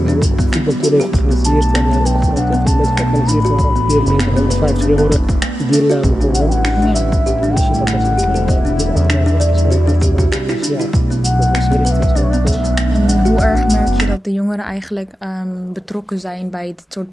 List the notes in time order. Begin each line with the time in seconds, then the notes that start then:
Already playing: E2 D3 F#3 G3 E4
0.08 D4, shaker
0.22 G1, kick, shaker
0.39 B3, kick, shaker
0.52 B3, finger snap, shaker
0.70 shaker
0.83 F#4, shaker
1.00 G4, shaker
1.12 B1 A3 B3 D4, kick, shaker
1.31 B3, shaker
1.45 A5, shaker
1.62 shaker
1.75 B3, finger snap, shaker
1.92 B3, shaker
2.05 B4 G5, shaker
2.22 kick, shaker
2.36 B1 D4 F#5, shaker
2.53 B3, shaker
2.66 A5, kick, shaker
2.84 A3, shaker
2.97 A3, finger snap, shaker
3.15 shaker
3.28 A1 D4 B5, shaker
3.45 F#4, shaker
3.59 A3, kick, shaker
3.75 B3, shaker
3.90 shaker
4.06 F#1, shaker
4.19 B3, finger snap, shaker
4.37 B3, shaker
4.50 B4, shaker
4.68 shaker
4.81 D4, shaker
4.98 B3, shaker
5.12 kick, shaker
5.29 A3, kick, shaker
5.42 A3, finger snap, shaker
5.60 shaker
5.73 D4, shaker
5.90 F#4, shaker
6.03 A1 D3 G3 A3 E4, kick, shaker
6.21 D4, shaker
6.33 F#5, shaker
6.41 E5
6.49 F#5 G5, shaker
6.65 D4, finger snap, shaker
6.82 D4, shaker
6.94 E5, shaker
7.12 kick, shaker
7.26 A1 G4, shaker
7.43 D4, shaker
7.55 G5, kick, shaker
7.74 A3, shaker
7.87 A3 F#5, finger snap, shaker
8.05 shaker
8.17 E1 G4, shaker
8.34 A4, shaker
8.48 B3 E5, kick, shaker
8.65 D4, shaker
8.79 shaker
8.96 E2, shaker
9.10 D4, finger snap, shaker
9.26 D4, shaker
9.40 D5, shaker
9.58 shaker
9.71 F#4, shaker
9.87 D4, shaker
10.01 G4, kick, shaker
10.18 F#4, kick, shaker
10.32 G4, finger snap, shaker
10.49 E4, finger snap, shaker
10.62 D4, shaker
10.80 E4, shaker
10.93 B1 A3 B3 D4 B4, kick, shaker
11.10 B3, shaker
11.24 F#5, shaker
11.42 shaker
11.55 B3, finger snap, shaker
11.72 B3, shaker
11.85 B4 F#5, shaker
11.91 E5
12.02 kick, shaker
12.15 B1 D4 D5, shaker
12.23 C#5
12.30 B3 D5, shaker
12.45 E5, kick, shaker
12.64 A3, shaker
12.77 A3, finger snap, shaker
12.95 shaker
13.07 A1 D4 F#5, shaker
13.25 F#4, shaker
13.38 A3, kick, shaker
13.55 B3, shaker
13.70 shaker
13.86 F#1, shaker
13.99 B3, finger snap, shaker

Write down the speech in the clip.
We hebben ook voetbaltoernooi georganiseerd en we hebben ook grote evenementen georganiseerd waar ongeveer meer dan 150 jongeren deelnamen gewoon. Ja. Dus dat was ook, uh, dit onderwerp ook bespreekbaar te maken. Dus ja, dat was heel interessant. Uh. En hoe erg merk je dat de jongeren eigenlijk um, betrokken zijn bij dit soort